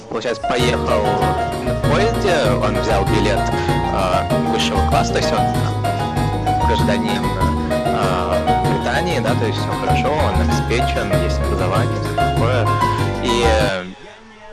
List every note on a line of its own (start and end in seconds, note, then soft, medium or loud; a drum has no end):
0.28 0.33 C#5 medium
0.44 0.87 F5 medium
0.59 0.99 D#2 medium
0.59 1.18 D#3 medium
0.59 1.01 G#3 medium
0.59 1.01 C#4 medium
0.59 0.88 F#4 medium
0.59 1.01 F#4 medium
0.59 0.89 A#4 medium
0.59 0.90 C#5 medium
0.59 0.90 D#5 medium
0.59 pandeiro medium
0.76 pandeiro soft
0.89 1.04 F#4 soft
0.89 1.05 A#4 soft
0.89 1.04 C#5 soft
0.89 1.06 D#5 medium
0.89 1.05 D#5 soft
0.89 pandeiro medium
1.04 1.18 A#1 medium
1.04 1.47 G#3 medium
1.04 1.47 C#4 medium
1.04 1.47 F#4 medium
1.04 1.15 F#4 medium
1.04 1.15 A#4 medium
1.04 1.15 C#5 medium
1.04 1.15 D#5 medium
1.04 1.19 F#5 medium
1.04 pandeiro medium
1.21 1.61 D#2 medium
1.21 1.80 A#2 soft
1.21 1.35 F#4 medium
1.21 1.36 A#4 medium
1.21 1.36 C#5 medium
1.21 1.35 D#5 medium
1.21 1.36 F#5 medium
1.21 pandeiro medium
1.37 1.66 A#4 soft
1.37 1.65 C#5 soft
1.37 1.64 D#5 soft
1.37 1.66 F5 medium
1.37 pandeiro soft
1.51 1.70 G#3 soft
1.51 1.70 C#4 medium
1.51 1.70 F#4 medium
1.51 pandeiro medium
1.66 1.80 A#1 medium
1.66 1.82 A#4 soft
1.66 1.81 C#5 soft
1.66 1.81 D#5 soft
1.66 1.83 D#5 medium
1.66 pandeiro soft
1.83 2.23 A#1 medium
1.83 2.42 D#3 medium
1.83 2.01 G#3 medium
1.83 2.01 C#4 medium
1.83 2.12 F#4 medium
1.83 2.02 F#4 medium
1.83 2.12 A#4 medium
1.83 1.89 C#5 medium
1.83 2.13 C#5 medium
1.83 2.13 D#5 medium
1.83 pandeiro medium
1.99 2.26 F5 medium
1.99 pandeiro soft
2.13 2.56 G#3 soft
2.13 2.56 C#4 medium
2.13 2.27 F#4 soft
2.13 2.56 F#4 medium
2.13 2.27 A#4 soft
2.13 2.27 C#5 medium
2.13 2.28 D#5 medium
2.13 pandeiro medium
2.27 2.42 D#2 medium
2.27 2.38 F#4 medium
2.27 2.38 A#4 medium
2.27 2.38 C#5 medium
2.27 2.38 D#5 medium
2.27 2.43 F5 medium
2.27 pandeiro medium
2.45 2.85 A#1 medium
2.45 3.04 A#2 soft
2.45 2.73 D#5 medium
2.45 pandeiro medium
2.61 3.03 G#3 medium
2.61 3.03 C#4 medium
2.61 3.03 F#4 medium
2.61 2.75 A#4 soft
2.61 2.75 C#5 soft
2.61 2.75 D#5 soft
2.61 pandeiro soft
2.75 2.90 F#4 medium
2.75 2.90 A#4 medium
2.75 2.90 C#5 medium
2.75 2.90 D#5 medium
2.75 2.89 D#5 medium
2.75 pandeiro medium
2.90 3.04 B1 medium
2.90 3.06 A#4 soft
2.90 3.06 C#5 soft
2.90 3.05 D#5 soft
2.90 3.38 G5 medium
2.90 pandeiro medium
3.07 3.47 A#1 medium
3.07 3.66 A#2 medium
3.07 3.37 G#3 soft
3.07 3.37 C#4 medium
3.07 3.37 F4 medium
3.07 3.36 G#4 medium
3.07 3.37 C#5 medium
3.07 3.37 F5 medium
3.07 3.38 A#5 medium
3.07 pandeiro medium
3.23 pandeiro soft
3.36 3.51 G#4 soft
3.36 3.52 C#5 soft
3.36 3.52 F5 medium
3.36 3.52 F5 soft
3.36 3.52 A#5 medium
3.36 pandeiro medium
3.51 3.66 F2 medium
3.51 3.94 G#3 medium
3.51 3.95 C#4 medium
3.51 3.95 F4 medium
3.51 3.62 G#4 medium
3.51 3.62 C#5 medium
3.51 3.62 F5 medium
3.51 3.67 G#5 medium
3.51 3.63 A#5 medium
3.51 pandeiro medium
3.68 4.09 A#1 medium
3.68 4.28 F2 medium
3.68 3.83 G#4 medium
3.68 3.84 C#5 medium
3.68 3.84 F5 medium
3.68 3.85 G#5 medium
3.68 3.84 A#5 medium
3.68 pandeiro medium
3.84 4.15 C#5 soft
3.84 4.14 F5 soft
3.84 4.16 G5 medium
3.84 4.13 A#5 soft
3.84 pandeiro soft
3.99 4.25 G#3 medium
3.99 4.26 C#4 medium
3.99 4.26 F4 medium
3.99 pandeiro medium
4.13 4.28 F2 medium
4.13 4.30 C#5 soft
4.13 4.28 F5 medium
4.13 4.30 F5 soft
4.13 4.29 A#5 soft
4.13 pandeiro medium
4.30 4.71 D#2 medium
4.30 4.89 D#3 medium
4.30 4.57 A#3 medium
4.30 4.57 C#4 soft
4.30 4.60 D#4 medium
4.30 4.60 G4 medium
4.30 4.57 G4 medium
4.30 4.61 C#5 medium
4.30 4.35 D#5 medium
4.30 4.61 D#5 medium
4.30 pandeiro medium
4.46 4.73 G5 medium
4.46 pandeiro soft
4.60 5.03 A#3 medium
4.60 5.03 C#4 medium
4.60 4.74 D#4 soft
4.60 4.75 G4 soft
4.60 5.03 G4 medium
4.60 4.76 C#5 medium
4.60 4.76 D#5 soft
4.60 pandeiro medium
4.75 4.90 D#2 medium
4.75 4.86 D#4 medium
4.75 4.86 G4 medium
4.75 4.86 C#5 medium
4.75 4.86 D#5 medium
4.75 4.92 G5 medium
4.75 pandeiro medium
4.92 5.33 A#1 medium
4.92 5.51 A#2 soft
4.92 5.24 F5 medium
4.92 pandeiro medium
5.08 5.34 A#3 medium
5.08 5.35 C#4 medium
5.08 5.35 G4 medium
5.08 5.22 G4 soft
5.08 5.23 C#5 soft
5.08 5.23 D#5 soft
5.08 pandeiro soft
5.22 5.38 D#4 medium
5.22 5.38 G4 medium
5.22 5.38 C#5 medium
5.22 5.39 D#5 medium
5.22 5.37 D#5 medium
5.22 pandeiro medium
5.37 5.52 A#1 medium
5.37 5.84 F#3 medium
5.37 5.84 B3 medium
5.37 5.85 D#4 medium
5.37 5.54 G4 soft
5.37 5.54 C#5 soft
5.37 5.53 D#5 soft
5.37 5.86 F#5 medium
5.37 pandeiro medium
5.54 5.95 G#1 medium
5.54 6.14 G#2 medium
5.54 5.83 F#4 medium
5.54 5.84 G#4 medium
5.54 5.85 B4 medium
5.54 5.85 F#5 medium
5.54 pandeiro medium
5.70 pandeiro soft
5.84 6.14 F#3 medium
5.84 6.15 B3 medium
5.84 6.15 D#4 medium
5.84 5.98 F#4 soft
5.84 5.98 G#4 soft
5.84 5.99 B4 soft
5.84 6.01 F5 medium
5.84 5.99 F#5 soft
5.84 pandeiro medium
5.99 6.14 D#2 medium
5.99 6.09 F#4 medium
5.99 6.09 G#4 medium
5.99 6.10 B4 medium
5.99 6.10 F#5 medium
5.99 6.15 G#5 medium
5.99 pandeiro soft
6.16 6.56 G#1 medium
6.16 6.76 D#3 medium
6.16 6.30 F#4 medium
6.16 6.31 G#4 medium
6.16 6.31 B4 medium
6.16 6.31 F#5 medium
6.16 6.45 G#5 medium
6.16 pandeiro medium
6.32 6.43 F#3 medium
6.32 6.43 B3 medium
6.32 6.43 D#4 medium
6.32 6.61 G#4 soft
6.32 6.61 B4 soft
6.32 6.59 F#5 soft
6.32 pandeiro soft
6.46 6.73 F#3 medium
6.46 6.74 B3 medium
6.46 6.74 D#4 medium
6.46 6.61 F#5 medium
6.46 pandeiro medium
6.60 6.76 D#2 medium
6.60 6.77 G#4 soft
6.60 6.77 B4 soft
6.60 6.76 F#5 soft
6.60 7.05 A#5 loud
6.60 pandeiro soft
6.77 7.18 D#2 medium
6.77 7.38 G#2 medium
6.77 7.36 F#3 medium
6.77 7.36 B3 medium
6.77 7.36 D#4 medium
6.77 7.07 F#4 medium
6.77 7.08 G#4 medium
6.77 7.08 B4 medium
6.77 7.09 F#5 medium
6.77 pandeiro medium
6.95 pandeiro soft
7.08 7.21 F#4 soft
7.08 7.22 G#4 medium
7.08 7.22 B4 medium
7.08 7.23 F#5 medium
7.08 7.13 G#5 medium
7.08 pandeiro medium
7.23 7.38 G#1 medium
7.23 7.33 F#4 medium
7.23 7.33 G#4 medium
7.23 7.33 B4 medium
7.23 7.34 F#5 medium
7.23 7.39 B5 medium
7.23 pandeiro medium
7.40 7.80 D#2 medium
7.40 8.00 D#3 medium
7.40 7.82 F#3 medium
7.40 7.83 B3 soft
7.40 7.83 D#4 medium
7.40 7.73 B5 medium
7.40 pandeiro medium
7.56 7.70 G#4 soft
7.56 7.70 B4 soft
7.56 7.70 F#5 soft
7.56 pandeiro soft
7.70 7.85 F#4 medium
7.70 7.86 G#4 medium
7.70 7.85 B4 medium
7.70 7.87 D#5 medium
7.70 7.84 F#5 medium
7.70 pandeiro medium
7.85 8.00 D#2 medium
7.85 8.28 A#3 medium
7.85 8.28 C#4 medium
7.85 8.28 F#4 medium
7.85 8.01 G#4 soft
7.85 8.01 B4 soft
7.85 8.34 F5 medium
7.85 8.00 F#5 soft
7.85 pandeiro medium
8.02 8.43 D#2 medium
8.02 8.62 D#3 medium
8.02 8.31 D#4 medium
8.02 8.32 A#4 medium
8.02 8.32 C#5 medium
8.02 8.33 F#5 medium
8.02 pandeiro medium
8.19 pandeiro soft
8.32 8.46 D#4 soft
8.32 8.46 A#4 soft
8.32 8.47 C#5 medium
8.32 8.49 D#5 medium
8.32 8.47 F#5 soft
8.32 pandeiro medium
8.47 8.62 A#1 medium
8.47 8.90 A#3 medium
8.47 8.91 C#4 medium
8.47 8.57 D#4 medium
8.47 8.91 F#4 medium
8.47 8.58 A#4 medium
8.47 8.58 C#5 medium
8.47 8.96 F#5 medium
8.47 8.58 F#5 medium
8.47 pandeiro soft
8.64 9.04 D#2 medium
8.64 9.24 A#2 medium
8.64 8.79 D#4 medium
8.64 8.79 A#4 medium
8.64 8.79 C#5 medium
8.64 8.79 F#5 medium
8.64 pandeiro medium
8.80 9.10 A#4 soft
8.80 9.09 C#5 soft
8.80 9.08 F#5 soft
8.80 pandeiro soft
8.94 9.14 A#3 medium
8.94 9.14 C#4 medium
8.94 9.14 F#4 medium
8.94 9.91 G#5 medium
8.94 pandeiro medium
9.09 9.24 A#1 medium
9.09 9.25 A#4 soft
9.09 9.25 C#5 soft
9.09 9.24 F#5 soft
9.09 pandeiro medium
9.25 9.67 G#1 medium
9.25 9.86 G#2 medium
9.25 9.53 F#3 medium
9.25 9.53 C4 medium
9.25 9.55 D#4 medium
9.25 9.53 D#4 medium
9.25 9.55 G#4 medium
9.25 9.56 C5 medium
9.25 9.56 F#5 medium
9.25 pandeiro medium
9.44 pandeiro soft
9.56 9.99 F#3 soft
9.56 10.00 C4 medium
9.56 9.69 D#4 medium
9.56 10.00 D#4 medium
9.56 9.70 G#4 soft
9.56 9.70 C5 soft
9.56 9.70 F#5 medium
9.56 pandeiro medium
9.71 9.86 G#1 medium
9.71 9.81 D#4 medium
9.71 9.81 G#4 medium
9.71 9.81 C5 medium
9.71 9.81 F#5 medium
9.71 pandeiro medium
9.87 10.02 D#2 medium
9.87 10.48 D#3 soft
9.87 10.20 F#5 medium
9.87 pandeiro medium
10.03 10.18 F#2 medium
10.03 10.31 F#3 medium
10.03 10.31 C4 medium
10.03 10.31 D#4 medium
10.03 10.17 G#4 soft
10.03 10.17 C5 soft
10.03 10.18 F#5 soft
10.03 pandeiro soft
10.17 10.33 F2 medium
10.17 10.33 D#4 medium
10.17 10.33 G#4 medium
10.17 10.32 C5 medium
10.17 10.31 F#5 medium
10.17 10.47 G#5 medium
10.17 pandeiro medium
10.32 10.49 D#2 medium
10.32 10.92 C4 medium
10.32 10.92 F4 medium
10.32 10.49 G#4 soft
10.32 10.92 G#4 medium
10.32 10.49 C5 soft
10.32 10.48 F#5 soft
10.32 pandeiro medium
10.49 10.91 C#2 medium
10.49 11.10 C#3 medium
10.49 10.79 F4 medium
10.49 10.79 C5 medium
10.49 10.80 C#5 medium
10.49 10.80 F5 medium
10.49 10.78 G#5 medium
10.49 pandeiro medium
10.68 pandeiro soft
10.79 10.93 F4 soft
10.79 10.94 C5 medium
10.79 10.94 C#5 soft
10.79 11.09 F5 medium
10.79 10.95 F5 medium
10.79 pandeiro medium
10.95 11.10 G#1 medium
10.95 11.38 C4 medium
10.95 11.05 F4 medium
10.95 11.38 F4 medium
10.95 11.39 G#4 medium
10.95 11.05 C5 medium
10.95 11.05 C#5 medium
10.95 11.06 F5 medium
10.95 pandeiro soft
11.11 11.52 C#2 medium
11.11 11.72 G#2 medium
11.11 11.26 F4 medium
11.11 11.27 C5 medium
11.11 11.27 C#5 medium
11.11 11.44 D#5 medium
11.11 11.26 F5 medium
11.11 pandeiro medium
11.28 11.57 C5 soft
11.28 11.57 C#5 soft
11.28 11.56 F5 soft
11.28 pandeiro soft
11.41 11.70 C4 medium
11.41 11.70 F4 medium
11.41 11.70 G#4 medium
11.41 11.71 C#5 medium
11.41 pandeiro medium
11.57 11.72 G#1 medium
11.57 11.73 C5 soft
11.57 11.73 C#5 soft
11.57 11.72 F5 soft
11.57 pandeiro medium
11.73 12.14 G#1 medium
11.73 12.34 C#3 soft
11.73 12.04 C4 soft
11.73 12.03 F4 medium
11.73 12.04 F4 medium
11.73 12.05 G#4 medium
11.73 12.04 C5 medium
11.73 12.22 C#5 medium
11.73 12.04 C#5 medium
11.73 12.05 F5 medium
11.73 pandeiro medium
11.91 pandeiro soft
12.04 12.18 F4 soft
12.04 12.18 C5 medium
12.04 12.19 C#5 medium
12.04 12.19 F5 medium
12.04 pandeiro medium
12.18 12.34 C#2 medium
12.18 12.47 C4 medium
12.18 12.29 F4 medium
12.18 12.47 F4 medium
12.18 12.47 G#4 medium
12.18 12.29 C5 medium
12.18 12.30 C#5 medium
12.18 12.67 F5 loud
12.18 12.30 F5 medium
12.18 pandeiro medium
12.37 12.76 G#1 medium
12.37 12.96 G#2 soft
12.37 pandeiro medium
12.52 12.79 C4 medium
12.52 12.79 F4 medium
12.52 12.79 G#4 medium
12.52 12.66 C5 soft
12.52 12.66 C#5 soft
12.52 12.66 F5 soft
12.52 pandeiro soft
12.65 12.81 F4 medium
12.65 12.82 C5 medium
12.65 12.81 C#5 medium
12.65 12.80 F5 medium
12.65 12.81 C6 medium
12.65 pandeiro medium
12.81 12.96 G#1 medium
12.81 13.40 B3 medium
12.81 13.40 F4 medium
12.81 13.40 A4 medium
12.81 12.97 C5 soft
12.81 12.97 C#5 soft
12.81 12.96 F5 soft
12.81 13.25 B5 loud
12.81 pandeiro medium
12.98 13.38 G1 medium
12.98 13.58 G3 medium
12.98 13.27 D4 medium
12.98 13.27 G4 medium
12.98 13.28 B4 medium
12.98 13.29 F5 medium
12.98 pandeiro medium
13.15 pandeiro soft
13.28 13.42 D4 soft
13.28 13.42 G4 soft
13.28 13.43 B4 soft
13.28 13.43 F5 medium
13.28 13.45 B5 medium
13.28 pandeiro medium
13.43 13.58 D2 medium
13.43 13.69 B3 medium
13.43 13.53 D4 medium
13.43 13.69 F4 medium
13.43 13.53 G4 medium
13.43 13.69 A4 medium
13.43 13.54 B4 medium
13.43 13.54 F5 medium
13.43 13.69 G5 medium
13.43 pandeiro soft
13.60 13.69 G1 medium
13.60 13.69 D3 medium
13.60 13.69 D4 medium
13.60 13.69 G4 medium
13.60 13.69 B4 medium
13.60 13.69 F5 medium
13.60 pandeiro medium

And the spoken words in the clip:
получается, поехал в поезде, он взял билет а, высшего класса, то есть он там гражданин а, Британии, да, то есть все хорошо, он обеспечен, есть образование, все такое. И э,